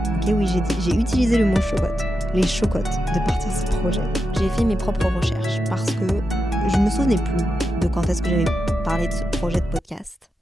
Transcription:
0.00 0.87 A1 loud
0.00 1.52 C#3 medium
0.00 1.52 E3 medium
0.00 1.52 G#3 medium
0.00 1.52 A3 medium
0.00 1.52 E4 medium
0.00 0.26 E5 medium
0.00 1.44 F#5 loud
0.00 1.11 G#5 medium
0.05 closed hi-hat medium
0.26 closed hi-hat medium
0.48 closed hi-hat medium
0.70 snare loud
0.70 closed hi-hat medium
0.91 1.12 A1 loud
0.91 kick medium
0.91 closed hi-hat medium
1.13 1.54 A1 loud
1.13 kick medium
1.13 closed hi-hat medium
1.33 1.99 E5 medium
1.33 closed hi-hat medium
1.56 1.76 D1 loud
1.56 4.98 C#3 medium
1.56 4.98 D3 medium
1.56 4.98 F#3 medium
1.56 8.42 A3 medium
1.56 4.98 F#4 medium
1.56 3.40 D5 loud
1.56 kick loud
1.56 closed hi-hat medium
1.77 2.60 D1 loud
1.77 kick loud
1.77 closed hi-hat medium
1.99 3.72 E5 medium
1.99 closed hi-hat medium
2.21 closed hi-hat medium
2.42 snare loud
2.42 closed hi-hat medium
2.64 3.26 D1 loud
2.64 kick medium
2.64 closed hi-hat medium
2.85 3.28 F#5 medium
2.85 closed hi-hat medium
3.07 4.57 G#5 medium
3.07 closed hi-hat medium
3.28 4.32 D1 loud
3.28 4.89 F#5 loud
3.28 kick loud
3.28 closed hi-hat medium
3.50 closed hi-hat medium
3.56 closed hi-hat medium
3.61 closed hi-hat medium
3.66 closed hi-hat medium
3.72 closed hi-hat medium
3.93 closed hi-hat medium
4.15 snare loud
4.15 closed hi-hat medium
4.36 4.57 D1 loud
4.36 5.00 C#5 medium
4.36 kick loud
4.36 closed hi-hat medium
4.58 4.99 D1 loud
4.58 kick medium
4.58 closed hi-hat medium
4.79 closed hi-hat medium
5.00 5.22 A1 loud
5.00 8.43 C#3 medium
5.00 8.43 E3 medium
5.00 8.43 G#3 medium
5.00 8.43 E4 medium
5.00 6.91 C#5 loud
5.00 kick loud
5.00 closed hi-hat medium
5.22 6.05 A2 loud
5.22 kick medium
5.22 closed hi-hat medium
5.44 7.17 E5 medium
5.44 closed hi-hat medium
5.66 closed hi-hat medium
5.88 snare loud
5.88 closed hi-hat medium
6.09 6.71 A1 loud
6.09 kick loud
6.09 closed hi-hat medium
6.30 6.74 F#5 medium
6.30 closed hi-hat medium
6.52 8.02 G#5 medium
6.52 closed hi-hat medium
6.74 7.78 A1 loud
6.74 8.35 F#5 loud
6.74 kick loud
6.74 closed hi-hat medium
6.96 closed hi-hat medium
7.17 closed hi-hat medium
7.39 closed hi-hat medium
7.60 snare loud
7.60 closed hi-hat medium
7.82 8.02 A1 loud
7.82 kick medium
7.82 closed hi-hat medium
8.03 8.45 A1 loud
8.03 kick medium
8.03 closed hi-hat medium
8.24 8.90 E5 medium
8.24 closed hi-hat medium
8.46 8.67 D1 loud
8.46 9.79 C#3 medium
8.46 9.79 D3 medium
8.46 9.79 F#3 medium
8.46 9.79 A3 medium
8.46 9.79 F#4 medium
8.46 9.79 D5 loud
8.46 kick loud
8.46 closed hi-hat medium
8.68 9.51 D1 loud
8.68 kick medium
8.68 closed hi-hat medium
8.89 9.79 E5 medium
8.89 closed hi-hat medium
9.11 closed hi-hat medium
9.33 snare loud
9.33 closed hi-hat medium
9.54 9.79 D1 loud
9.54 kick loud
9.54 closed hi-hat medium
9.76 9.79 F#5 medium
9.76 closed hi-hat medium

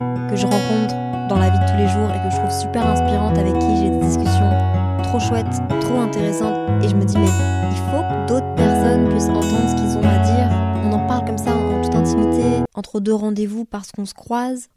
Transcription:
0.00 1.34 B2 medium
0.16 0.38 B3 medium
0.39 0.51 B3 medium
0.51 0.87 C#4 soft
0.64 1.12 F#4 medium
0.88 1.34 C#4 medium
1.13 1.34 F#4 medium
1.35 2.77 F#2 medium
1.35 2.09 F#4 medium
1.61 2.78 C#4 medium
1.85 2.83 F#3 medium
2.09 2.81 F#4 medium
2.32 2.78 C#3 medium
2.80 4.00 E2 medium
2.80 3.54 F#4 medium
3.05 4.25 B3 medium
3.29 4.22 E3 medium
3.54 4.23 F#4 medium
4.01 4.25 E2 medium
4.25 5.67 F#2 medium
4.25 4.97 F#4 medium
4.51 5.95 C#4 medium
4.74 5.67 F#3 medium
4.99 5.67 F#4 medium
5.21 5.45 A2 medium
5.46 5.69 B2 medium
5.69 6.17 C#3 medium
5.69 6.42 E4 medium
5.95 7.11 D#4 medium
6.18 7.11 E3 medium
6.43 7.11 F#4 medium
6.67 7.12 G#2 medium
7.15 8.55 F#2 medium
7.15 7.26 E4 medium
7.26 7.86 F#4 medium
7.39 8.55 C#4 medium
7.62 8.57 F#3 medium
7.87 8.59 F#4 medium
8.10 8.55 C#3 medium
8.57 10.01 E2 medium
8.57 9.04 E3 medium
8.57 9.99 G#3 medium
8.57 8.80 B3 medium
8.57 9.28 F#4 medium
8.82 10.02 B3 medium
9.05 9.99 E3 medium
9.29 9.41 E4 medium
9.41 10.02 F#4 soft
9.54 9.99 B2 medium
10.02 11.43 F#2 medium
10.02 10.49 F#3 medium
10.02 11.44 A3 medium
10.02 10.26 C#4 medium
10.02 10.74 F#4 medium
10.27 11.44 C#4 medium
10.51 11.43 F#3 medium
10.75 11.44 F#4 medium
10.98 11.43 C#3 medium
11.46 12.65 E2 medium
11.46 12.17 G#4 medium
11.70 12.65 B3 medium
11.94 12.65 E3 medium
12.18 12.65 G#4 medium
12.41 12.65 B2 medium

